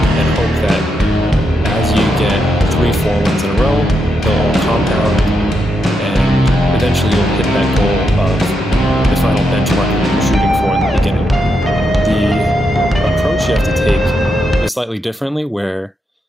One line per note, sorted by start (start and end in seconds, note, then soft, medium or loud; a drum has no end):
0.03 0.34 D#1 medium
0.03 0.34 D#2 loud
0.03 kick loud
0.03 crash loud
0.35 0.66 D#1 medium
0.35 0.62 D#2 medium
0.35 ride medium
0.68 snare loud
0.68 ride medium
1.00 1.31 G#1 loud
1.00 1.31 G#2 loud
1.00 kick medium
1.00 ride medium
1.32 1.63 D#1 medium
1.32 1.58 D#2 medium
1.32 kick medium
1.32 ride medium
1.64 1.95 D#1 loud
1.64 1.96 D#2 medium
1.64 ride medium
1.96 2.27 C1 medium
1.96 2.29 C2 loud
1.96 snare loud
1.96 ride loud
2.29 2.59 F1 loud
2.29 2.61 F2 medium
2.29 ride medium
2.61 2.91 D#1 medium
2.61 2.91 D#2 loud
2.61 kick loud
2.61 ride loud
2.93 3.24 D#1 medium
2.93 3.19 D#2 medium
2.93 ride medium
3.25 snare loud
3.25 ride loud
3.58 3.88 G#1 loud
3.58 3.90 G#2 loud
3.58 kick medium
3.58 ride medium
3.90 4.20 D#1 medium
3.90 4.17 D#2 medium
3.90 kick medium
3.90 ride medium
4.22 4.53 D#1 loud
4.22 4.54 D#2 loud
4.22 ride medium
4.54 4.85 C1 loud
4.54 4.87 C2 loud
4.54 snare loud
4.54 ride loud
4.87 5.17 F1 medium
4.87 5.19 F2 loud
4.87 ride medium
5.04 snare soft
5.18 5.49 G#1 loud
5.18 5.50 G#2 loud
5.18 kick loud
5.18 ride loud
5.51 5.82 G#1 medium
5.51 5.77 G#2 medium
5.51 ride medium
5.83 snare medium
5.83 ride medium
6.15 6.46 C2 loud
6.15 6.48 C3 loud
6.15 kick medium
6.15 ride medium
6.47 7.08 F1 medium
6.47 7.12 F2 loud
6.47 kick loud
6.47 ride medium
6.80 ride medium
7.11 7.42 G#1 loud
7.11 7.43 G#2 loud
7.11 snare loud
7.11 ride loud
7.42 7.73 C2 loud
7.42 7.76 C3 loud
7.42 ride medium
7.61 snare soft
7.76 8.06 G#1 loud
7.76 8.06 G#2 loud
7.76 kick loud
7.76 ride loud
8.07 8.39 G#1 medium
8.07 8.34 G#2 medium
8.07 kick medium
8.07 ride medium
8.26 snare soft
8.40 snare loud
8.40 ride loud
8.71 9.03 C2 loud
8.71 9.04 C3 loud
8.71 kick medium
8.71 ride medium
9.03 9.66 F1 medium
9.03 9.67 F2 loud
9.03 kick loud
9.03 ride medium
9.37 ride medium
9.67 9.99 G#1 loud
9.67 10.00 G#2 loud
9.67 snare loud
9.67 ride loud
10.00 10.31 C2 medium
10.00 10.32 C3 medium
10.00 snare medium
10.18 floor tom loud
10.33 10.63 C1 medium
10.33 10.95 G5 loud
10.33 kick loud
10.33 floor tom medium
10.50 floor tom medium
10.64 10.95 C1 medium
10.81 floor tom medium
10.98 11.28 D#1 loud
10.98 kick loud
11.30 11.60 F1 loud
11.30 11.65 F5 loud
11.30 kick loud
11.30 floor tom medium
11.46 floor tom medium
11.61 11.92 D#1 medium
11.61 floor tom medium
11.66 12.31 D#5 loud
11.94 12.88 C1 medium
11.94 kick medium
11.94 floor tom medium
12.10 floor tom medium
12.27 mid tom medium
12.32 12.90 F5 medium
12.76 floor tom medium
12.91 13.22 C1 medium
12.91 kick loud
12.91 floor tom medium
12.95 13.58 D#5 medium
13.08 floor tom medium
13.23 13.54 C1 medium
13.40 floor tom medium
13.56 13.86 D#1 loud
13.56 14.69 C5 medium
13.56 kick loud
13.89 14.19 F1 loud
13.89 kick medium
13.89 floor tom medium
14.06 floor tom medium
14.21 14.51 D#1 medium
14.21 floor tom medium
14.53 14.69 C1 loud
14.53 kick loud
14.53 floor tom medium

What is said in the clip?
and hope that as you get three, four wins in a row, they'll all compound and eventually you'll hit that goal of the final benchmark that you're shooting for in the beginning. The approach you have to take is slightly differently where